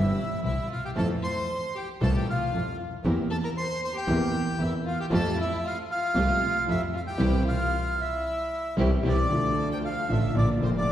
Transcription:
Already playing: double bass G1, grand piano G1 G2 E3 G3 C4 G4, string section C4 E4 G4, violin E4, bandoneon E5
0.42 double bass C2, grand piano C2 C3, string section C4 E4 G4, violin E4, bandoneon E5
0.69 violin F4, bandoneon F5
0.85 violin G4, bandoneon G5
0.95 double bass F2, grand piano F2 E3 F3 A3 C4 F4, string section E4 F4 A4, violin A4, bandoneon A5
1.22 violin C5, bandoneon C6
1.75 violin G4, bandoneon G5
2.01 grand piano C2 C3 E3 A3 C4 F4, double bass C2, string section E4 F4 A4, violin A4, bandoneon A5
2.15 violin G4, bandoneon G5
2.29 violin F4, bandoneon F5
2.53 double bass F2, grand piano F2 F3, string section E4 F4 A4
3.04 double bass E2, grand piano E2 E3 A#3 C4 G4, string section C4 E4 A#4
3.30 violin A4, bandoneon A5
3.44 violin A#4, bandoneon A#5
3.57 violin C5, bandoneon C6
3.82 violin C5, bandoneon C6
3.96 violin G4, bandoneon G5
4.07 grand piano E2 E3 A#3 C4 G4, double bass E2, string section C4 E4 A#4
4.58 double bass E2, grand piano E2 E3, string section C4 E4 A#4, violin E4
4.62 bandoneon E5
4.86 violin F4, bandoneon F5
5.00 violin G4, bandoneon G5
5.10 grand piano F2 F3 A3 C4 G4, double bass F2, string section A3 F4 G4, violin A4
5.14 bandoneon A5
5.38 violin E4, bandoneon E5
5.64 violin F4, bandoneon F5
5.91 violin F4, bandoneon F5
6.14 grand piano C2 C3 F3 A3 C4 G4, double bass C2, string section A3 F4 G4
6.67 grand piano F2 F3, double bass F2, string section A3 F4 G4, violin E4, bandoneon E5
6.94 violin F4, bandoneon F5
7.07 violin G4, bandoneon G5
7.18 double bass C2, grand piano C3 E3 G3, string section C4 E4 G4
7.46 violin F4, bandoneon F5
7.99 violin E4, bandoneon E5
8.77 double bass C2, grand piano C3 E3 G3, string section C4 E4 G4
9.03 double bass C2, grand piano C3 E3 G3, string section C4 E4 G4, violin D5
9.09 bandoneon D5
9.29 grand piano D2 D3 F3 A3 F4, double bass D2, string section D4 F4 A4
9.72 violin G5, bandoneon G5
9.85 bandoneon F5, violin F5
10.09 double bass A1, grand piano A1 A2 D3 F3 A3 F4, string section D4 F4 A4, violin E5, bandoneon E5
10.35 grand piano A#1 A#2 D3 F3 A#3 F4, double bass A#1, string section D4 F4 A#4, violin D5, bandoneon D5
10.58 grand piano F1 F2 D3 F3 A#3, double bass F1
10.62 string section D4 F4 A#4, grand piano F4, violin C5, bandoneon C5
10.77 violin D5, bandoneon D5

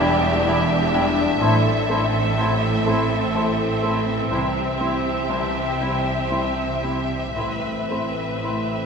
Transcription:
Already playing: grand piano E1 E2, double bass section E1, cello section E2, harp E3 D4 E4 G4 D5 E5, french horn section G3 D4, viola section D4, violin section G4 E5
0.00 grand piano G3 D4 E4, clarinet E4, cor anglais D5, harp G5, flute G5
0.24 harp D5
0.46 grand piano E1 E2, clarinet E4, harp G4, cor anglais D5, flute G5
0.71 harp E4
0.94 grand piano G3 D4 E4, harp D4, clarinet E4, cor anglais D5, flute G5
1.18 harp G3
1.40 grand piano A1 A2, double bass section A1, cello section A2, harp A2, french horn section E3, viola section C4, clarinet E4, violin section A4, cor anglais C5, flute A5
1.66 harp A3
1.90 grand piano A3 C4 E4, harp C4, clarinet E4, cor anglais C5, flute A5
2.14 harp E4
2.37 grand piano A1 A2, french horn section C4, clarinet E4, harp A4, cor anglais C5, flute A5
2.86 grand piano A3 C4 E4, clarinet E4, cor anglais C5, harp E5, flute A5
3.11 harp A4
3.34 grand piano A1 A2, harp E4, clarinet E4, cor anglais C5, flute A5
3.59 harp C4
3.82 grand piano A3 C4 E4, harp A3, clarinet E4, cor anglais C5, flute A5
4.08 harp E3
4.31 grand piano C2 C3, double bass section C2, harp C3, cello section C3, clarinet E4, violin section G4 E5, cor anglais C5, flute C6
4.56 harp C4
4.80 grand piano G3 C4 E4, harp E4, clarinet E4, cor anglais C5, flute C6
5.06 harp G4
5.29 grand piano C2 C3, clarinet E4, cor anglais C5, flute C6
5.55 harp E5
5.79 grand piano G3 C4 E4, clarinet E4, cor anglais C5, harp G5, flute C6
6.30 grand piano C2 C3, clarinet E4, harp G4, cor anglais C5, flute C6
6.57 harp E4
6.83 grand piano G3 C4 E4, harp C4, clarinet E4, cor anglais C5, flute C6
7.10 harp G3
7.35 grand piano A1 A2, double bass section A1, timpani A2, cello section A2, harp A2, french horn section C3 C4, viola section C4, clarinet E4, violin section B4, cor anglais C5, flute B5
7.64 harp A3
7.90 grand piano A3 C4 E4, harp C4, clarinet E4, cor anglais C5, flute B5
8.18 harp E4
8.43 grand piano A1 A2, clarinet E4, harp A4, cor anglais C5, flute B5

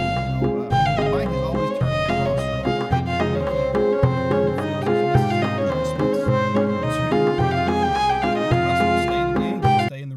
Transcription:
Already playing: fingered electric bass F1, violin F5
0.15 fingered electric bass C2, darbuka tek
0.32 darbuka tek
0.41 nylon-string guitar G#3 C4 F4 G#4, darbuka tek
0.59 darbuka tek
0.71 fingered electric bass G#1, violin G5, darbuka dum
0.86 violin F5, darbuka tek
0.96 nylon-string guitar G#3 C4 D#4 G#4, violin D#5, darbuka tek
1.02 violin F5
1.06 violin D#5
1.13 violin C#5
1.25 fingered electric bass C2, violin C5, darbuka tek
1.42 darbuka tek
1.53 nylon-string guitar G#3 C4 D#4 G#4, violin C5, darbuka tek
1.70 violin C#5, darbuka tek
1.81 fingered electric bass F1, violin D#5, darbuka dum
1.97 darbuka tek
2.08 nylon-string guitar G#3 C4 F4 G#4, violin F5, darbuka tek
2.25 violin C#5
2.36 fingered electric bass C2, violin D#5, darbuka tek
2.53 darbuka dum
2.65 nylon-string guitar G#3 C4 F4 G#4, violin F5, darbuka tek
2.81 darbuka tek
2.90 fingered electric bass F2, accordion G4, violin G5, darbuka dum
3.07 accordion F4, violin F5, darbuka tek
3.19 nylon-string guitar G#3 C4 F4 G#4, accordion D#4, violin D#5, darbuka tek
3.35 accordion C4 C#4, violin C#5
3.39 accordion C#4, violin C5 C#5
3.47 fingered electric bass C2, accordion C4, violin C5, darbuka tek
3.62 darbuka tek
3.73 nylon-string guitar G#3 C4 F4 G#4, accordion C4, violin C5, darbuka tek
3.90 accordion C#4, violin C#5, darbuka tek
4.02 fingered electric bass F2, accordion C4, violin C5, darbuka dum
4.19 darbuka tek
4.29 nylon-string guitar G#3 C4 F4 G#4, accordion C#4, violin C#5, darbuka tek
4.47 accordion C4, violin C5
4.58 fingered electric bass G2, accordion D#4, violin D#5, darbuka tek
4.74 darbuka tek
4.81 accordion G4, violin G5
4.85 nylon-string guitar G#3 C4 F4 G#4, accordion F4, violin F5, darbuka tek
5.02 darbuka tek
5.14 fingered electric bass G#2, accordion G4, violin G5, darbuka dum
5.30 accordion F4, violin F5, darbuka tek
5.41 nylon-string guitar G#3 C4 D#4 G#4, accordion D#4, violin D#5, darbuka tek
5.58 accordion C#4, violin C#5
5.69 fingered electric bass D#2, accordion C4, violin C5, darbuka tek
5.88 darbuka tek
5.98 nylon-string guitar G#3 C4 D#4 G#4, accordion C4, violin C5, darbuka tek
6.12 accordion C#4, violin C#5, darbuka tek
6.26 fingered electric bass G#2, accordion C4, violin C5, darbuka dum
6.44 darbuka tek
6.54 nylon-string guitar G#3 C4 D#4 G#4, accordion C#4, violin C#5, darbuka tek
6.69 accordion C4, violin C5
6.82 fingered electric bass D#2, accordion D#4, violin D#5, darbuka dum
6.99 darbuka dum
7.11 nylon-string guitar G#3 C4 D#4 G#4, accordion F4, violin F5, darbuka tek
7.27 darbuka tek
7.38 fingered electric bass F2, accordion G4, violin G5, darbuka dum
7.54 accordion F4, violin F5, darbuka tek
7.66 nylon-string guitar G#3 C4 F4 G#4, accordion G#4, violin G#5, darbuka tek
7.82 accordion G4, violin G5
7.94 fingered electric bass C2, accordion G#4, violin G#5, darbuka tek
8.09 accordion G4, violin G5, darbuka tek
8.22 nylon-string guitar G#3 C4 F4 G#4, accordion F4, violin F5, darbuka tek
8.37 accordion D#4, violin D#5, darbuka tek
8.50 fingered electric bass F2, accordion F4, violin F5, darbuka dum
8.68 darbuka tek
8.80 nylon-string guitar G#3 C4 F4 G#4, darbuka tek
9.07 fingered electric bass C2, darbuka tek
9.24 darbuka tek
9.35 nylon-string guitar G#3 C4 F4 G#4, darbuka tek
9.52 darbuka tek
9.62 fingered electric bass G#2, accordion G4, violin G5, darbuka dum
9.78 accordion F4, violin F5, darbuka tek

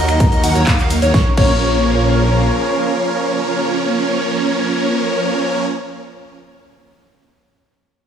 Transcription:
Already playing: detuned saw bass D#2, analog synth pad D#3 A#3 F#4 A#4, supersaw synth F#3 A#3 D#4 A#4 D#5, digital synth lead D#5, vibraphone A#5
0.08 finger snap, closed hi-hat, cabasa
0.20 kick, closed hi-hat, ride, cabasa
0.32 detuned saw bass D#2, supersaw synth F#3 A#3 D#4 A#4 D#5, digital synth lead D#5, closed hi-hat, cabasa
0.44 detuned saw bass D#2, supersaw synth F#3 A#3 D#4 A#4 F#5, digital synth lead F#5, open hi-hat, ride, cabasa
0.55 detuned saw bass D#2, supersaw synth F#3 A#3 D#4 A#4 C#5, digital synth lead C#5, closed hi-hat, cabasa
0.67 detuned saw bass D#2, supersaw synth F#3 A#3 D#4 A#4 F5, digital synth lead F5, kick, clap, closed hi-hat, ride, cabasa
0.79 clap, closed hi-hat, cabasa
0.90 open hi-hat, ride, cabasa
1.02 detuned saw bass D#2, supersaw synth F#3 A#3 D#4 A#4 C#5, digital synth lead C#5, closed hi-hat, cabasa
1.14 detuned saw bass A#1, analog synth pad C#3 A#3 F4 A#4, supersaw synth F3 A#3 C#4 A#4 C#5, digital synth lead C#5, vibraphone C#6, kick, snare
1.37 detuned saw bass A#1, supersaw synth F3 A#3 C#4 A#4 C#5, digital synth lead C#5, vibraphone C#6, kick, crash

